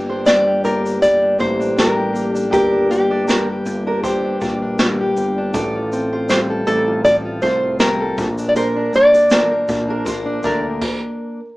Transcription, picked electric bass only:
Already playing: G1
0.64 G1
1.40 A1
2.53 G1
3.66 G1
4.42 A#1
5.17 G1
5.54 A1
6.67 A1
7.43 C2
8.18 A#1
9.69 A#1
10.44 D2

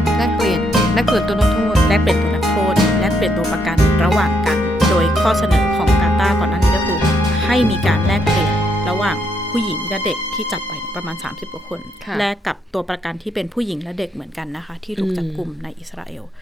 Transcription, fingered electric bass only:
Already playing: D#2
0.74 A#1
1.75 D#2
2.76 A#1
3.78 D#2
4.81 D#2
5.87 D#2
7.02 D#2
8.27 G#1

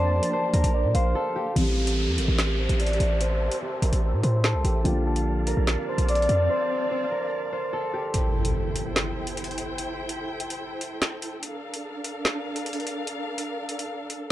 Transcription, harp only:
Already playing: G4 A#4 C5 D5
0.33 C5
0.54 A#4
0.95 C5
1.15 A4
1.36 G4
1.77 A4
2.18 A#4
2.59 C5
2.80 D5
3.21 C5
3.62 C5
3.83 A#4
4.24 C5
4.44 A4
4.65 G4
4.85 G4
5.06 A4
5.47 A#4
5.88 C5
6.09 D5
6.50 C5
6.91 C5
7.11 A#4
7.52 C5
7.73 A4
7.94 G4

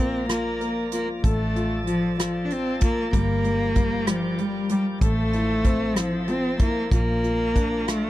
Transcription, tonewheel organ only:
Already playing: F3 A#4 D5 A#5
1.25 A4 A5
3.11 A#4 D5 G5
5.02 C5 E5 A5
6.92 F4 D5 A#5

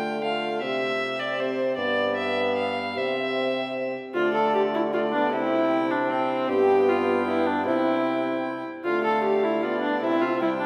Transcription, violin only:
Already playing: G5
0.24 F5
0.62 E5
1.19 D5
1.40 C5
1.77 D5
2.17 E5
2.56 F5
2.97 E5
4.17 D5
4.94 D5
5.33 G5
6.11 G5
6.49 G5
7.68 G5
8.86 F5
9.64 D5
10.03 E5
10.42 G5

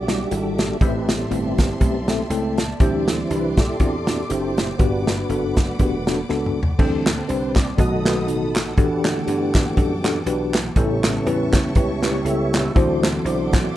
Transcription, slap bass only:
Already playing: B1
0.31 G#1
0.81 A1
1.31 G1
1.80 B1
2.30 C#2
2.80 D2
3.30 C2
3.80 E2
4.30 F#1
4.79 G1
5.29 F#1
5.79 E1
6.30 C#2
6.79 D2
7.30 C2
7.78 B1
8.28 A1
8.78 E2
9.28 G2
9.77 F#2
10.26 B1
10.76 A1
11.26 E2
11.75 C#2
12.25 C#2
12.76 D2
13.25 B1

